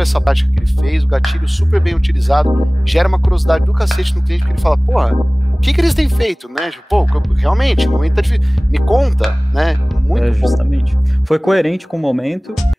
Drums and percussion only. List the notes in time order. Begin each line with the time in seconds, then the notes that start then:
0.58 kick
1.25 finger snap
1.91 kick
3.25 kick
3.91 finger snap
4.58 kick
5.91 kick
6.58 finger snap
7.25 kick
8.58 kick
9.24 finger snap
9.91 kick
12.57 kick, shaker